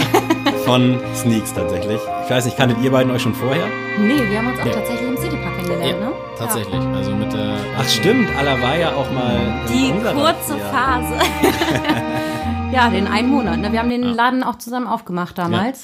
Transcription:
Already playing: G#2 G#3 C4 D#4 C5 G#5 D#6
0.00 A#1
0.04 C4
0.51 D#4 G#4 C5 G5
1.03 A#1 D#4
1.55 D#4 G#4 C5
1.81 D#5
2.07 F5
2.58 A#1 A#2 A#3 F5 A#5 D6
2.62 C4
3.11 D4
3.40 G#4
3.63 C4 G4
4.15 C2
4.65 A#4 C5 D5
4.70 F4
5.17 C2 D4
5.22 F4
5.70 A#4 C5 D5
6.72 C2 C3 C4 G5 D#6
7.25 D#4
7.53 G#4
7.76 A#3
7.82 G4
8.28 D#2
8.79 G4 A#4 C5 D#5
8.85 F4
9.31 D#2 D#4
9.36 F4
9.82 G4 A#4 C5 D#5
10.85 D#2 D#3 G4 G5 D#6
10.90 D4
11.38 D#4
11.67 D#4
11.90 A#3 D#4
12.42 F2 A#3
12.94 D#4 G4 A#4
13.44 D#2 D#4

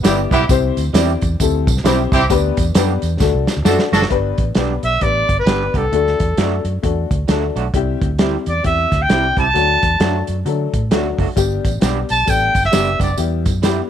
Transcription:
0.03 G1 G3 B3 E4 G4 D5, snare, closed hi-hat, tambourine
0.31 B1 G3 B3 E4 G4, kick, closed hi-hat, tambourine
0.49 C2 C4 E4 G4 C5, kick, closed hi-hat, tambourine
0.77 D2, closed hi-hat, tambourine
0.93 E2 G3 C4 E4 G4 D5, snare, closed hi-hat, tambourine
1.22 E2, kick, closed hi-hat, tambourine
1.40 D2 C4 E4 G4 A4, kick, closed hi-hat, tambourine
1.67 C2, kick, closed hi-hat, tambourine
1.77 snare
1.84 B1 G3 C4 E4 G4 C5, snare, closed hi-hat, tambourine
2.12 C2 G3 C4 E4 G4, kick, closed hi-hat, tambourine
2.29 D2 B3 D4 G4 B4, kick, closed hi-hat, tambourine
2.57 E2, kick, closed hi-hat, tambourine
2.75 F#2 G3 B3 D4 G4 B4, snare, closed hi-hat, tambourine
3.02 E2, closed hi-hat, tambourine
3.19 D2 A3 D4 F#4 A4, kick, snare, tambourine
3.34 C2
3.47 snare, tambourine
3.57 D2
3.64 F#2 A3 D4 F#4 A4, snare, tambourine
3.79 snare
3.92 F#1 A3 D4 F#4 A4, snare, tambourine
4.02 snare
4.09 G1 B3 D4 G4 B4, kick, closed hi-hat
4.38 A1, kick, closed hi-hat
4.55 B1 G3 B3 D4 G4 B4, snare, closed hi-hat
4.83 B1 E5, closed hi-hat
5.00 A1 B3 D4 G4 B4 D5, kick, closed hi-hat
5.29 G1, kick, closed hi-hat
5.40 B4
5.46 G1 G3 B3 D4 G4 B4, snare, closed hi-hat
5.74 C2 G3 B3 D4 G4 A4, kick, closed hi-hat
5.92 D2 A3 D4 F#4 A4, closed hi-hat
6.07 snare
6.20 E2, kick, closed hi-hat
6.37 F#2 F#3 A3 D4 F#4 A4, snare, closed hi-hat
6.64 F#2, closed hi-hat
6.83 E2 A3 D4 F#4 A4, kick, closed hi-hat
7.11 D2, kick, closed hi-hat
7.28 D2 F#3 A3 D4 F#4 A4, snare, closed hi-hat
7.56 B1 F#3 A3 D4 F#4, closed hi-hat
7.74 C2 G3 C4 E4 G4, kick, closed hi-hat
8.02 D2, kick, closed hi-hat
8.18 G3 C4 E4 G4, snare, closed hi-hat
8.46 E2 D5, closed hi-hat
8.63 E2 G3 C4 E4 G4 E5, kick, closed hi-hat
8.92 D2, kick, snare, closed hi-hat
9.02 G5
9.09 C2 G3 C4 E4 G4, snare, closed hi-hat
9.37 C2 G3 C4 E4 G4 A5, kick, closed hi-hat
9.54 D2 F#3 A3 D4 F#4, closed hi-hat
9.83 E2, kick, closed hi-hat
10.00 F#2 F#3 A3 D4 F#4, snare, closed hi-hat
10.27 F#2, closed hi-hat
10.45 D3 F#3 A3 D4 A4, closed hi-hat
10.73 A2, kick, closed hi-hat
10.91 D2 F#3 A3 D4 F#4, snare, closed hi-hat
11.18 F#1 F#3 A3 D4 F#4, kick, open hi-hat
11.36 G1 G3 B3 D4 G4, kick, closed hi-hat, tambourine
11.65 A1, kick, closed hi-hat, tambourine
11.80 B1 G3 B3 D4 G4, snare, closed hi-hat, tambourine
12.09 B1 A5, closed hi-hat, tambourine
12.25 A1 G3 B3 D4 A4, kick, closed hi-hat, tambourine
12.30 G5
12.55 G1, kick, closed hi-hat, tambourine
12.64 E5, snare
12.71 F#1 G3 B3 D4 G4, snare, closed hi-hat, tambourine
13.00 F#1 G3 B3 D4 G4 D5, kick, closed hi-hat, tambourine
13.17 E2 G3 B3 E4 G4, closed hi-hat, tambourine
13.46 F#2, kick, closed hi-hat, tambourine
13.62 G3 B3 E4 G4, snare, closed hi-hat, tambourine

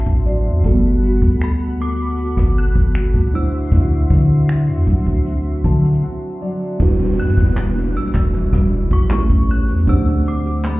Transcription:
Already playing: A2 F#3 C4 D4 E4 F#4 C5 E5 A5 C6, downlifter
0.07 A1, kick
0.26 F#3 D5, closed hi-hat
0.46 E2
0.63 G1 G3 A3 F#4 A4 F#5 B5, kick, closed hi-hat
0.71 B3
1.03 F#4, closed hi-hat
1.22 D2, kick
1.41 A4 B5, finger snap, closed hi-hat
1.80 B3 D6
2.18 F#4, closed hi-hat
2.37 G1, kick, cross-stick
2.56 B3 F#6, closed hi-hat
2.76 G1, kick
2.94 F#4, finger snap, closed hi-hat
3.14 D2, kick
3.32 D3 F#3 D4 E4 F#4 C5 E5 C6 E6, closed hi-hat
3.72 D2 D3 E4, kick, closed hi-hat
4.10 D3 C4, kick, closed hi-hat
4.48 E4, finger snap, closed hi-hat
4.69 E2
4.87 D2 F#3, kick
5.07 kick
5.26 C4, closed hi-hat
5.64 D3 F#3 A5, kick, closed hi-hat
5.74 closed hi-hat
5.84 closed hi-hat
5.93 closed hi-hat
6.03 C4 F#5
6.41 F#3 D5
6.78 E1 E3 G3 D4 E4 F#4 B4, kick, closed hi-hat, downlifter
6.99 G3
7.18 G2 D4 F#6, closed hi-hat
7.37 E1 F#4, kick
7.56 G3, clap, closed hi-hat
7.76 D4
7.95 B1 G3 E6, closed hi-hat
8.14 E1 D4, kick, clap
8.33 E3, closed hi-hat
8.53 E1 G3, kick, cross-stick
8.72 D4, closed hi-hat
8.91 A1 F#4 C#6, kick
9.10 A3 C#4 E4 G4 B4, clap
9.30 A1 G4, kick
9.49 C#4 F#6, closed hi-hat
9.58 closed hi-hat
9.68 E2 G4, closed hi-hat
9.78 closed hi-hat
9.86 D2 D3 A3 C4 D4 G4 C5 E6, kick, closed hi-hat
10.07 A3
10.25 C4 D6, closed hi-hat
10.45 G4
10.64 A3 B5, clap

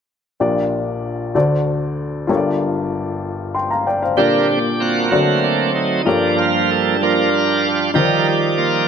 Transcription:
0.40 A#1 A#2 D4 F4 G4 A#4 D5
1.35 D2 D3 D4 F#4 A4 C5 D5
2.27 G1 G2 F4 G4 A4 A#4 C#5
2.37 D5
3.55 G5 C6
3.71 F5 A#5
3.87 D5 G5
4.02 C5 F5
4.15 A#2 D3 G3 A#3 C4 D4 F4 G4 A#4 D5
4.20 A#4
4.51 G4
4.80 A#3 C4 F#4
5.11 D3 F#3 A3 C4 D4 F#4 A4 C5 D5
5.44 D4
5.76 D#4
6.05 G2 F3 G3 A#3 D4 F4 G4 A4 A#4 C#5
6.16 D5
6.39 F4
6.71 A4
7.02 F3 A#3 D4 F4 A#4
7.93 D#3 F3 G3 D#4 F4 G4 A#4 D5
7.97 C5
8.04 D5
8.28 G4
8.58 A#3 F4

